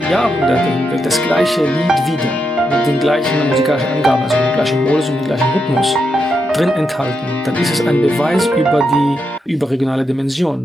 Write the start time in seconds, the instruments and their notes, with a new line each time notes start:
Already playing: grand piano G5
0.02 twelve-string acoustic guitar F2 C3 F3 G#3 C4 G4
0.42 grand piano F5
0.55 twelve-string acoustic guitar F3 G#3 C4 G4, grand piano F5
1.10 twelve-string acoustic guitar D#3 A#3 D#4 F4
1.37 twelve-string acoustic guitar D#4 F4, grand piano D#5
1.42 twelve-string acoustic guitar A#3
1.64 twelve-string acoustic guitar D#3 A#3 D#4 F4
1.90 twelve-string acoustic guitar D#4 F4, grand piano G5
1.94 twelve-string acoustic guitar A#3
2.18 twelve-string acoustic guitar D#3 A#3 D#4 F4
2.57 grand piano F5
2.70 twelve-string acoustic guitar D#3 A#3 D#4 F4, grand piano F5
3.24 twelve-string acoustic guitar C3 D#3 C4 D4 G4
3.51 twelve-string acoustic guitar C4 D4 G4, grand piano C5
3.78 twelve-string acoustic guitar D#3 C4 D4 G4
4.05 twelve-string acoustic guitar C4 D4 G4, grand piano G5
4.30 twelve-string acoustic guitar C3 D#3 C4 G4, grand piano D#5
4.86 twelve-string acoustic guitar D#3 C4 D4 G4
5.39 twelve-string acoustic guitar C3 D#3 C4 D#4 G4, grand piano A#5
5.77 grand piano G5
5.92 twelve-string acoustic guitar D#3 C4 D#4 G4, grand piano A#5
6.14 grand piano G5
6.19 twelve-string acoustic guitar C4 D#4 G4
6.31 grand piano F5
6.49 grand piano D#5
6.67 grand piano D#5
7.01 twelve-string acoustic guitar D#3 C4 D#4 G4
7.27 twelve-string acoustic guitar C4 D#4 G4
7.55 twelve-string acoustic guitar A#2 F3 A#3 D4 F4
8.08 twelve-string acoustic guitar F3 A#3 D4 F4
8.34 twelve-string acoustic guitar D4 F4, grand piano A4
8.39 twelve-string acoustic guitar A#3, grand piano A#4
8.52 grand piano C5
8.65 grand piano F5
8.81 grand piano A#5
8.93 grand piano A#5
9.16 twelve-string acoustic guitar F3 A#3 D4 F4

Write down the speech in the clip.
Jahrhunderte hinweg das gleiche Lied wieder mit den gleichen musikalischen Angaben, also mit dem gleichen Modus und dem gleichen Rhythmus drin enthalten, dann ist es ein Beweis über die überregionale Dimension.